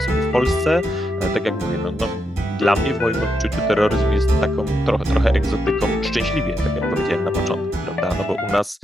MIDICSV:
0, 0, Header, 1, 5, 480
1, 0, Start_track
1, 0, Key_signature, 1, "major"
1, 0, Tempo, 382166
1, 104, Time_signature, 4, 2, 24, 8
1, 10778, End_track
2, 0, Start_track
2, 0, Title_t, "Electric slide guitar"
2, 0, Program_c, 0, 29
2, 119, Note_on_c, 0, 69, 83
2, 407, Note_off_c, 0, 69, 0
2, 415, Note_on_c, 0, 67, 100
2, 1809, Note_off_c, 0, 67, 0
2, 3295, Note_on_c, 0, 67, 91
2, 3463, Note_off_c, 0, 67, 0
2, 3466, Note_on_c, 0, 69, 76
2, 3760, Note_off_c, 0, 69, 0
2, 3771, Note_on_c, 0, 71, 82
2, 3940, Note_off_c, 0, 71, 0
2, 3945, Note_on_c, 0, 72, 102
2, 4411, Note_off_c, 0, 72, 0
2, 4438, Note_on_c, 0, 74, 75
2, 4726, Note_off_c, 0, 74, 0
2, 4729, Note_on_c, 0, 71, 80
2, 4900, Note_off_c, 0, 71, 0
2, 4907, Note_on_c, 0, 67, 96
2, 5838, Note_off_c, 0, 67, 0
2, 7120, Note_on_c, 0, 67, 93
2, 7292, Note_off_c, 0, 67, 0
2, 7297, Note_on_c, 0, 69, 81
2, 7596, Note_off_c, 0, 69, 0
2, 7603, Note_on_c, 0, 72, 89
2, 7777, Note_off_c, 0, 72, 0
2, 7786, Note_on_c, 0, 74, 102
2, 8252, Note_off_c, 0, 74, 0
2, 8288, Note_on_c, 0, 74, 89
2, 8572, Note_off_c, 0, 74, 0
2, 8575, Note_on_c, 0, 71, 80
2, 8744, Note_off_c, 0, 71, 0
2, 8745, Note_on_c, 0, 67, 100
2, 9677, Note_off_c, 0, 67, 0
2, 10026, Note_on_c, 0, 74, 100
2, 10190, Note_off_c, 0, 74, 0
2, 10206, Note_on_c, 0, 76, 81
2, 10492, Note_off_c, 0, 76, 0
2, 10528, Note_on_c, 0, 77, 83
2, 10681, Note_off_c, 0, 77, 0
2, 10687, Note_on_c, 0, 79, 93
2, 10778, Note_off_c, 0, 79, 0
2, 10778, End_track
3, 0, Start_track
3, 0, Title_t, "Honky-tonk piano"
3, 0, Program_c, 1, 3
3, 1844, Note_on_c, 1, 60, 67
3, 1847, Note_on_c, 1, 62, 66
3, 1849, Note_on_c, 1, 65, 63
3, 1852, Note_on_c, 1, 69, 65
3, 1858, Note_on_c, 1, 72, 75
3, 2005, Note_off_c, 1, 60, 0
3, 2007, Note_off_c, 1, 62, 0
3, 2008, Note_off_c, 1, 65, 0
3, 2009, Note_off_c, 1, 69, 0
3, 2012, Note_off_c, 1, 72, 0
3, 3452, Note_on_c, 1, 59, 66
3, 3455, Note_on_c, 1, 62, 62
3, 3455, Note_on_c, 1, 64, 62
3, 3462, Note_on_c, 1, 67, 60
3, 3468, Note_on_c, 1, 71, 76
3, 3732, Note_off_c, 1, 59, 0
3, 3733, Note_off_c, 1, 62, 0
3, 3733, Note_off_c, 1, 64, 0
3, 3737, Note_off_c, 1, 67, 0
3, 3740, Note_off_c, 1, 71, 0
3, 3925, Note_on_c, 1, 57, 58
3, 3932, Note_on_c, 1, 60, 52
3, 3937, Note_on_c, 1, 64, 49
3, 3944, Note_on_c, 1, 67, 49
3, 3944, Note_on_c, 1, 69, 59
3, 4209, Note_off_c, 1, 57, 0
3, 4212, Note_off_c, 1, 60, 0
3, 4214, Note_off_c, 1, 64, 0
3, 4218, Note_off_c, 1, 67, 0
3, 4218, Note_off_c, 1, 69, 0
3, 4891, Note_on_c, 1, 57, 69
3, 4899, Note_on_c, 1, 60, 64
3, 4899, Note_on_c, 1, 64, 65
3, 4899, Note_on_c, 1, 67, 61
3, 4910, Note_on_c, 1, 69, 76
3, 5172, Note_off_c, 1, 57, 0
3, 5175, Note_off_c, 1, 60, 0
3, 5176, Note_off_c, 1, 64, 0
3, 5176, Note_off_c, 1, 67, 0
3, 5181, Note_off_c, 1, 69, 0
3, 6624, Note_on_c, 1, 64, 70
3, 6625, Note_on_c, 1, 58, 72
3, 6632, Note_on_c, 1, 61, 70
3, 6636, Note_on_c, 1, 70, 78
3, 6637, Note_on_c, 1, 67, 72
3, 6795, Note_off_c, 1, 64, 0
3, 6796, Note_off_c, 1, 58, 0
3, 6799, Note_off_c, 1, 61, 0
3, 6801, Note_off_c, 1, 70, 0
3, 6802, Note_off_c, 1, 67, 0
3, 8543, Note_on_c, 1, 59, 77
3, 8546, Note_on_c, 1, 62, 78
3, 8554, Note_on_c, 1, 64, 74
3, 8557, Note_on_c, 1, 67, 69
3, 8563, Note_on_c, 1, 71, 86
3, 9178, Note_off_c, 1, 59, 0
3, 9179, Note_off_c, 1, 62, 0
3, 9183, Note_off_c, 1, 64, 0
3, 9185, Note_off_c, 1, 67, 0
3, 9188, Note_off_c, 1, 71, 0
3, 9214, Note_on_c, 1, 59, 80
3, 9222, Note_on_c, 1, 64, 66
3, 9226, Note_on_c, 1, 62, 67
3, 9229, Note_on_c, 1, 67, 66
3, 9240, Note_on_c, 1, 74, 79
3, 9494, Note_off_c, 1, 59, 0
3, 9498, Note_off_c, 1, 64, 0
3, 9500, Note_off_c, 1, 62, 0
3, 9501, Note_off_c, 1, 67, 0
3, 9507, Note_off_c, 1, 74, 0
3, 10778, End_track
4, 0, Start_track
4, 0, Title_t, "Steel-string acoustic guitar"
4, 0, Program_c, 2, 25
4, 97, Note_on_c, 2, 55, 57
4, 103, Note_on_c, 2, 59, 56
4, 103, Note_on_c, 2, 64, 57
4, 103, Note_on_c, 2, 67, 66
4, 371, Note_off_c, 2, 55, 0
4, 374, Note_off_c, 2, 59, 0
4, 374, Note_off_c, 2, 64, 0
4, 374, Note_off_c, 2, 67, 0
4, 566, Note_on_c, 2, 55, 63
4, 580, Note_on_c, 2, 59, 68
4, 585, Note_on_c, 2, 64, 74
4, 587, Note_on_c, 2, 67, 78
4, 719, Note_off_c, 2, 55, 0
4, 725, Note_off_c, 2, 59, 0
4, 728, Note_off_c, 2, 64, 0
4, 729, Note_off_c, 2, 67, 0
4, 1041, Note_on_c, 2, 55, 50
4, 1045, Note_on_c, 2, 59, 66
4, 1054, Note_on_c, 2, 64, 60
4, 1056, Note_on_c, 2, 67, 64
4, 1323, Note_off_c, 2, 55, 0
4, 1325, Note_off_c, 2, 59, 0
4, 1329, Note_off_c, 2, 64, 0
4, 1331, Note_off_c, 2, 67, 0
4, 1521, Note_on_c, 2, 55, 79
4, 1527, Note_on_c, 2, 59, 84
4, 1532, Note_on_c, 2, 64, 87
4, 1539, Note_on_c, 2, 67, 85
4, 1676, Note_off_c, 2, 55, 0
4, 1679, Note_off_c, 2, 59, 0
4, 1682, Note_off_c, 2, 64, 0
4, 1685, Note_off_c, 2, 67, 0
4, 2005, Note_on_c, 2, 50, 54
4, 2017, Note_on_c, 2, 60, 60
4, 2018, Note_on_c, 2, 53, 54
4, 2019, Note_on_c, 2, 62, 59
4, 2025, Note_on_c, 2, 69, 67
4, 2285, Note_off_c, 2, 50, 0
4, 2291, Note_off_c, 2, 60, 0
4, 2292, Note_off_c, 2, 53, 0
4, 2292, Note_off_c, 2, 62, 0
4, 2295, Note_off_c, 2, 69, 0
4, 2500, Note_on_c, 2, 50, 65
4, 2505, Note_on_c, 2, 53, 62
4, 2506, Note_on_c, 2, 62, 68
4, 2508, Note_on_c, 2, 69, 78
4, 2509, Note_on_c, 2, 60, 73
4, 2645, Note_off_c, 2, 50, 0
4, 2648, Note_off_c, 2, 53, 0
4, 2649, Note_off_c, 2, 62, 0
4, 2650, Note_off_c, 2, 60, 0
4, 2650, Note_off_c, 2, 69, 0
4, 2964, Note_on_c, 2, 55, 53
4, 2972, Note_on_c, 2, 67, 68
4, 2973, Note_on_c, 2, 59, 57
4, 2977, Note_on_c, 2, 64, 59
4, 3245, Note_off_c, 2, 55, 0
4, 3249, Note_off_c, 2, 59, 0
4, 3249, Note_off_c, 2, 67, 0
4, 3251, Note_off_c, 2, 64, 0
4, 3455, Note_on_c, 2, 55, 79
4, 3465, Note_on_c, 2, 64, 82
4, 3466, Note_on_c, 2, 67, 88
4, 3468, Note_on_c, 2, 59, 76
4, 3603, Note_off_c, 2, 55, 0
4, 3608, Note_off_c, 2, 64, 0
4, 3608, Note_off_c, 2, 67, 0
4, 3609, Note_off_c, 2, 59, 0
4, 3935, Note_on_c, 2, 48, 55
4, 3937, Note_on_c, 2, 52, 60
4, 3943, Note_on_c, 2, 57, 63
4, 3944, Note_on_c, 2, 64, 62
4, 3944, Note_on_c, 2, 69, 66
4, 4210, Note_off_c, 2, 48, 0
4, 4211, Note_off_c, 2, 52, 0
4, 4214, Note_off_c, 2, 57, 0
4, 4215, Note_off_c, 2, 64, 0
4, 4215, Note_off_c, 2, 69, 0
4, 4418, Note_on_c, 2, 52, 65
4, 4419, Note_on_c, 2, 48, 65
4, 4424, Note_on_c, 2, 57, 72
4, 4424, Note_on_c, 2, 64, 65
4, 4426, Note_on_c, 2, 69, 68
4, 4565, Note_off_c, 2, 48, 0
4, 4565, Note_off_c, 2, 52, 0
4, 4568, Note_off_c, 2, 57, 0
4, 4568, Note_off_c, 2, 64, 0
4, 4568, Note_off_c, 2, 69, 0
4, 4909, Note_on_c, 2, 48, 55
4, 4910, Note_on_c, 2, 52, 58
4, 4913, Note_on_c, 2, 57, 57
4, 4918, Note_on_c, 2, 64, 63
4, 4920, Note_on_c, 2, 69, 62
4, 5177, Note_off_c, 2, 48, 0
4, 5178, Note_off_c, 2, 52, 0
4, 5179, Note_off_c, 2, 57, 0
4, 5182, Note_off_c, 2, 64, 0
4, 5183, Note_off_c, 2, 69, 0
4, 5375, Note_on_c, 2, 48, 81
4, 5380, Note_on_c, 2, 57, 80
4, 5384, Note_on_c, 2, 52, 83
4, 5393, Note_on_c, 2, 64, 88
4, 5393, Note_on_c, 2, 69, 84
4, 5524, Note_off_c, 2, 48, 0
4, 5526, Note_off_c, 2, 57, 0
4, 5528, Note_off_c, 2, 52, 0
4, 5532, Note_off_c, 2, 64, 0
4, 5532, Note_off_c, 2, 69, 0
4, 5862, Note_on_c, 2, 49, 57
4, 5862, Note_on_c, 2, 52, 59
4, 5871, Note_on_c, 2, 58, 70
4, 5872, Note_on_c, 2, 61, 60
4, 5873, Note_on_c, 2, 67, 66
4, 6134, Note_off_c, 2, 49, 0
4, 6134, Note_off_c, 2, 52, 0
4, 6138, Note_off_c, 2, 58, 0
4, 6139, Note_off_c, 2, 61, 0
4, 6139, Note_off_c, 2, 67, 0
4, 6343, Note_on_c, 2, 49, 73
4, 6352, Note_on_c, 2, 52, 70
4, 6355, Note_on_c, 2, 58, 75
4, 6356, Note_on_c, 2, 61, 79
4, 6359, Note_on_c, 2, 67, 73
4, 6487, Note_off_c, 2, 49, 0
4, 6492, Note_off_c, 2, 52, 0
4, 6493, Note_off_c, 2, 58, 0
4, 6494, Note_off_c, 2, 61, 0
4, 6495, Note_off_c, 2, 67, 0
4, 6822, Note_on_c, 2, 49, 54
4, 6830, Note_on_c, 2, 52, 62
4, 6835, Note_on_c, 2, 58, 61
4, 6835, Note_on_c, 2, 61, 56
4, 6840, Note_on_c, 2, 67, 63
4, 7094, Note_off_c, 2, 49, 0
4, 7098, Note_off_c, 2, 52, 0
4, 7101, Note_off_c, 2, 58, 0
4, 7101, Note_off_c, 2, 61, 0
4, 7103, Note_off_c, 2, 67, 0
4, 7294, Note_on_c, 2, 49, 71
4, 7297, Note_on_c, 2, 58, 80
4, 7300, Note_on_c, 2, 52, 80
4, 7301, Note_on_c, 2, 61, 87
4, 7307, Note_on_c, 2, 67, 88
4, 7443, Note_off_c, 2, 49, 0
4, 7444, Note_off_c, 2, 58, 0
4, 7446, Note_off_c, 2, 52, 0
4, 7446, Note_off_c, 2, 61, 0
4, 7449, Note_off_c, 2, 67, 0
4, 7786, Note_on_c, 2, 55, 64
4, 7788, Note_on_c, 2, 59, 60
4, 7790, Note_on_c, 2, 64, 64
4, 7800, Note_on_c, 2, 67, 68
4, 8056, Note_off_c, 2, 55, 0
4, 8057, Note_off_c, 2, 59, 0
4, 8058, Note_off_c, 2, 64, 0
4, 8063, Note_off_c, 2, 67, 0
4, 8248, Note_on_c, 2, 55, 71
4, 8260, Note_on_c, 2, 59, 71
4, 8268, Note_on_c, 2, 64, 73
4, 8269, Note_on_c, 2, 67, 71
4, 8400, Note_off_c, 2, 55, 0
4, 8406, Note_off_c, 2, 59, 0
4, 8410, Note_off_c, 2, 64, 0
4, 8410, Note_off_c, 2, 67, 0
4, 8739, Note_on_c, 2, 55, 59
4, 8748, Note_on_c, 2, 64, 57
4, 8751, Note_on_c, 2, 59, 60
4, 8753, Note_on_c, 2, 67, 66
4, 9013, Note_off_c, 2, 55, 0
4, 9017, Note_off_c, 2, 64, 0
4, 9019, Note_off_c, 2, 59, 0
4, 9020, Note_off_c, 2, 67, 0
4, 9222, Note_on_c, 2, 55, 80
4, 9226, Note_on_c, 2, 59, 80
4, 9233, Note_on_c, 2, 64, 85
4, 9242, Note_on_c, 2, 67, 86
4, 9367, Note_off_c, 2, 55, 0
4, 9369, Note_off_c, 2, 59, 0
4, 9373, Note_off_c, 2, 64, 0
4, 9377, Note_off_c, 2, 67, 0
4, 9700, Note_on_c, 2, 52, 64
4, 9707, Note_on_c, 2, 59, 60
4, 9712, Note_on_c, 2, 62, 55
4, 9717, Note_on_c, 2, 68, 65
4, 9973, Note_off_c, 2, 52, 0
4, 9977, Note_off_c, 2, 59, 0
4, 9980, Note_off_c, 2, 62, 0
4, 9982, Note_off_c, 2, 68, 0
4, 10178, Note_on_c, 2, 52, 67
4, 10178, Note_on_c, 2, 59, 63
4, 10188, Note_on_c, 2, 68, 75
4, 10190, Note_on_c, 2, 62, 71
4, 10326, Note_off_c, 2, 52, 0
4, 10326, Note_off_c, 2, 59, 0
4, 10330, Note_off_c, 2, 68, 0
4, 10332, Note_off_c, 2, 62, 0
4, 10657, Note_on_c, 2, 52, 63
4, 10659, Note_on_c, 2, 59, 62
4, 10670, Note_on_c, 2, 62, 54
4, 10673, Note_on_c, 2, 68, 63
4, 10778, Note_off_c, 2, 52, 0
4, 10778, Note_off_c, 2, 59, 0
4, 10778, Note_off_c, 2, 62, 0
4, 10778, Note_off_c, 2, 68, 0
4, 10778, End_track
5, 0, Start_track
5, 0, Title_t, "Upright bass"
5, 0, Program_c, 3, 32
5, 99, Note_on_c, 3, 38, 85
5, 567, Note_off_c, 3, 38, 0
5, 581, Note_on_c, 3, 40, 102
5, 1048, Note_off_c, 3, 40, 0
5, 1062, Note_on_c, 3, 42, 90
5, 1529, Note_off_c, 3, 42, 0
5, 1547, Note_on_c, 3, 43, 103
5, 2012, Note_off_c, 3, 43, 0
5, 2025, Note_on_c, 3, 38, 87
5, 2491, Note_off_c, 3, 38, 0
5, 2509, Note_on_c, 3, 41, 95
5, 2968, Note_off_c, 3, 41, 0
5, 2975, Note_on_c, 3, 43, 93
5, 3446, Note_off_c, 3, 43, 0
5, 3474, Note_on_c, 3, 40, 99
5, 3936, Note_off_c, 3, 40, 0
5, 3951, Note_on_c, 3, 36, 85
5, 4414, Note_off_c, 3, 36, 0
5, 4429, Note_on_c, 3, 33, 102
5, 4893, Note_off_c, 3, 33, 0
5, 4906, Note_on_c, 3, 36, 96
5, 5371, Note_off_c, 3, 36, 0
5, 5382, Note_on_c, 3, 38, 95
5, 5849, Note_off_c, 3, 38, 0
5, 5860, Note_on_c, 3, 37, 89
5, 6323, Note_off_c, 3, 37, 0
5, 6331, Note_on_c, 3, 36, 101
5, 6804, Note_off_c, 3, 36, 0
5, 6814, Note_on_c, 3, 34, 85
5, 7279, Note_off_c, 3, 34, 0
5, 7286, Note_on_c, 3, 33, 100
5, 7761, Note_off_c, 3, 33, 0
5, 7788, Note_on_c, 3, 31, 89
5, 8253, Note_off_c, 3, 31, 0
5, 8271, Note_on_c, 3, 38, 98
5, 8734, Note_off_c, 3, 38, 0
5, 8754, Note_on_c, 3, 43, 90
5, 9216, Note_off_c, 3, 43, 0
5, 9231, Note_on_c, 3, 42, 100
5, 9695, Note_off_c, 3, 42, 0
5, 9707, Note_on_c, 3, 40, 88
5, 10173, Note_off_c, 3, 40, 0
5, 10183, Note_on_c, 3, 44, 96
5, 10651, Note_off_c, 3, 44, 0
5, 10659, Note_on_c, 3, 42, 93
5, 10778, Note_off_c, 3, 42, 0
5, 10778, End_track
0, 0, End_of_file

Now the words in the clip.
sobie w Polsce, e, tak jak mówię, no, no, dla mnie w moim odczuciu terroryzm jest taką trochę, trochę egzotyką szczęśliwie, tak jak powiedziałem na początku, prawda? No bo u nas